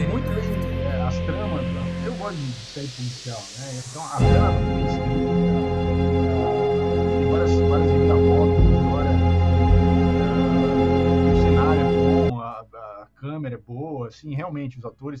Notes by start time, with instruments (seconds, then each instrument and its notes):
Already playing: double bass section F1, cello section F2, violin section C5, riser
4.19 double bass section F1, cello section F2, marimba F2, viola section C4, french horn section C4 G#4, violin section G#4 F5, taiko, impact
4.74 marimba F2
5.29 marimba F3
5.84 marimba F2, taiko
6.38 marimba F2
6.93 marimba F2
7.48 marimba F2
8.03 marimba F2
8.57 double bass section F1, marimba F2, cello section F2, viola section C4, french horn section C4 G#4, violin section G#4 F5, taiko
9.12 marimba F2
9.67 marimba F3, taiko
10.22 marimba F2
10.77 marimba F2
11.31 marimba F2, taiko
11.85 marimba F2